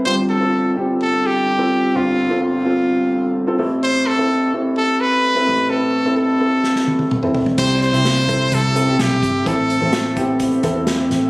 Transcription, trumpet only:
X:1
M:4/4
L:1/8
Q:1/4=128
K:Am
V:1 name="Trumpet"
c A2 z A G3 | F2 F4 z2 | c A2 z A B3 | A2 A4 z2 |
c c3 A2 G2 | A4 z4 |]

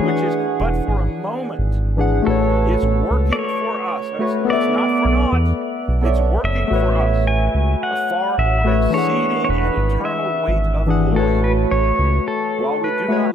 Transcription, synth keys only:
X:1
M:4/4
L:1/16
Q:"Swing 16ths" 1/4=108
K:A
V:1 name="Synth keys"
[E,DGf]12- [E,DGf]2 [E,DGf]2 | [A,FBc]12- [A,FBc]2 [A,FBc]2 | [B,ABde]8- [B,ABde]3 [B,Acde] z4 | [A,FBc]12- [A,FBc]2 [A,FBc]2 |
[E,DGf]12- [E,DGf]2 [E,DGf]2 | [A,FBc]12- [A,FBc]2 [A,FBc]2 |]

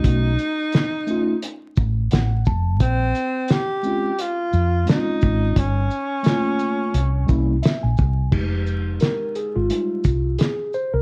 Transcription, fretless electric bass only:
X:1
M:4/4
L:1/16
Q:"Swing 16ths" 1/4=87
K:Fm
V:1 name="Fretless electric bass" clef=bass
=B,,,2 z8 =A,,,2 A,,,2 F,,,2 | B,,,2 z8 F,,2 z2 A,,,2 | G,,,2 z6 C,,2 C,,2 z B,,, C,,2 | F,,,4 z3 A,,, z2 C,,2 z3 C,, |]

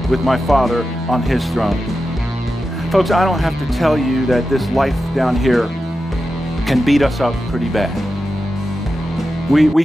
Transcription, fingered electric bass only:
X:1
M:4/4
L:1/16
Q:1/4=99
K:Em
V:1 name="Fingered electric bass" clef=bass
E,,,3 G,,, E,,4 E,,,3 A,,, E,,,2 ^A,,,2- | ^A,,, E,, E,,,2 G,,,2 D,,2 B,,, A,,, =A,,,2 E,,,2 G,,,2 | E,,,3 G,,, E,,4 E,,,3 A,,, E,,,2 ^A,,,2- | ^A,,, E,, E,,,2 G,,,6 E,,,6 |]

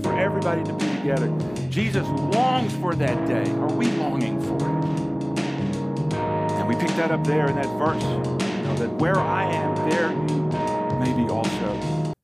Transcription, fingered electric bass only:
X:1
M:4/4
L:1/16
Q:"Swing 16ths" 1/4=79
K:G#dor
V:1 name="Fingered electric bass" clef=bass
G,,,4 z D,,2 z =F,,,2 =G,,,2 z =A,,, z F,,, | A,,,4 z =E,,2 z D,,2 E,,2 z =G,, z D,, | G,,,4 z D,,2 z3 E,,,2 z F,,, z D,, | G,,,4 z D,,2 z2 E,,, F,,, G,,, B,,,2 D,, z |]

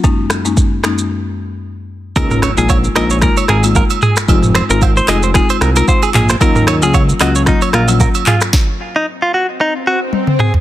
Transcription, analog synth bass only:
X:1
M:4/4
L:1/16
Q:"Swing 16ths" 1/4=113
K:Db
V:1 name="Analog synth bass" clef=bass
z16 | D,,3 B,,,3 B,,,3 z A,,,3 z3 | F,,,3 A,,,3 F,,,3 z C,,2 z2 B,,,2 | E,,3 D,,3 D,,3 z B,,,3 z3 |
z16 |]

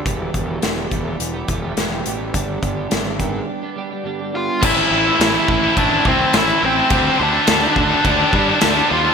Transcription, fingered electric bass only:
X:1
M:4/4
L:1/8
Q:1/4=105
K:Am
V:1 name="Fingered electric bass" clef=bass
E,,, E,,, E,,, E,,, E,,, E,,, E,,, A,,, | G,,, G,,, ^G,,,2 z4 | A,,, A,,, A,,, A,,, A,,, C,, A,,, A,,, | D,, D,, D,, D,, D,, G,, D,, ^D,, |]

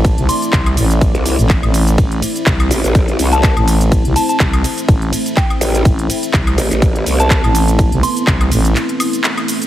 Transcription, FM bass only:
X:1
M:4/4
L:1/16
Q:"Swing 16ths" 1/4=124
K:Am
V:1 name="FM bass" clef=bass
A,,, C,, z2 C,,2 A,,,3 z2 A,,,2 A,,,3 | A,,,2 z2 C,,2 z6 z A,,,3- | A,,, C,, z2 C,,2 z2 A,,,2 z6 | A,,,2 z2 C,,2 z6 z A,,,3- |
A,,, C,, z2 C,,2 A,,,2 z8 |]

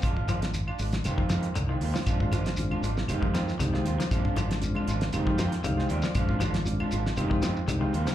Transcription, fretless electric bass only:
X:1
M:4/4
L:1/16
Q:"Swing 16ths" 1/4=118
K:Bbmix
V:1 name="Fretless electric bass" clef=bass
B,,, A,,,4- A,,, A,,,2 F,,, F,,3 C,,2 E,, z | B,,, A,,,4- A,,, A,,,2 F,,, F,,3 C,,2 E,, z | B,,, A,,,4- A,,, A,,,2 F,,, F,,3 C,,2 E,, z | B,,, A,,,4- A,,, A,,,2 F,,, F,,3 C,,2 E,, z |]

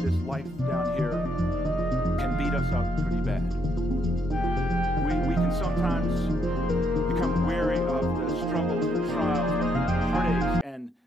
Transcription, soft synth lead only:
X:1
M:4/4
L:1/16
Q:1/4=113
K:Fdor
V:1 name="Soft synth lead"
z4 d4 e d3 e4 | f8 z8 | g6 f2 e2 d4 z2 | c2 B4 c6 z4 |
z4 d4 e f g2 a2 f2 |]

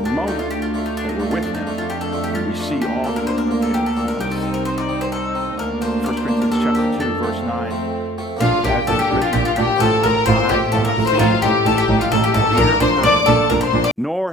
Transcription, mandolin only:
X:1
M:3/4
L:1/16
Q:1/4=130
K:Dphr
V:1 name="Mandolin"
D2 E F G F2 E D E2 F | D E2 F G A2 G F4 | [K:Bb] G2 A B c B2 A G A2 B | G A2 B c d2 c A4 |
B2 c2 d c2 B A2 G2 | A8 z4 | F2 G2 A G2 F G F G2 | A2 B2 c2 G2 A B2 c |
F2 G2 A G2 F A G A2 | B2 c2 d2 A2 B c2 d |]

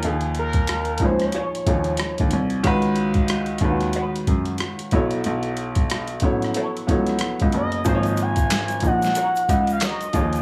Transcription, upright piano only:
X:1
M:4/4
L:1/8
Q:"Swing 16ths" 1/4=92
K:G#dor
V:1 name="Upright piano"
[E,A,DGc]2 z [E,A,DGc]2 [E,A,DGc]2 z | [D,G,CFB]2 z [D,G,CEFB]3 z [F,B,=E=Ac]- | [F,B,=E=Ac]2 z [F,B,EAc]2 [F,B,EAc]2 z | [E,A,DG^Bc]2 z [E,A,DGd]3 z [E,A,D=G^Gc] |]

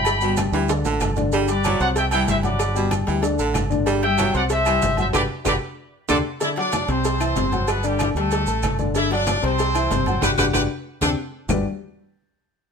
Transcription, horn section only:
X:1
M:4/4
L:1/8
Q:1/4=189
K:G
V:1 name="Horn section"
z8 | z8 | z8 | z8 |
z8 | [Ee] [Dd]2 [Cc]4- [Cc] | [B,B] [G,G] [G,G] [A,A]4 z | [Ee] [Dd]2 [Cc]4- [Cc] |
[FGB] [FGB] [FGB] z2 [DGA] z2 | z8 |]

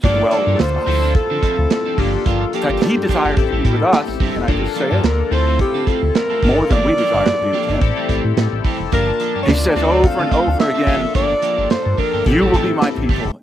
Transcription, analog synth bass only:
X:1
M:4/4
L:1/16
Q:"Swing 16ths" 1/4=108
K:Gdor
V:1 name="Analog synth bass" clef=bass
G,,,2 z G,, D,,2 D,,3 D, z D,, z2 G,,,2 | G,,,2 z G,,, G,, G,, z G,,, A,,, A,,, A,,2 z A,,, G,,, F,,, | G,,,2 z G,, D,,2 D,,3 D, z D,, z2 G,,,2 | G,,,2 z G,,, G,, G,, z G,,, A,,, z A,,, A,, A,, A,,, z F,,, |
G,,,2 z G,, D,,2 D,,3 D, z D,, z2 G,,,2 | G,,,2 z G,,, G,, G,, z G,,, A,,, A,,, A,,2 z A,,, G,,, F,,, |]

